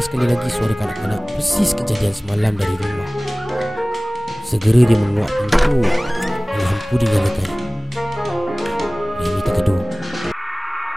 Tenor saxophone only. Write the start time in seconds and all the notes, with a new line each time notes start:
5.28 C4
5.51 B3
5.84 B3
5.97 A#3
6.28 A3
6.48 C#4
7.96 A#3
8.16 G#3
8.29 F3
8.48 G#3
8.60 A#3
8.81 G#3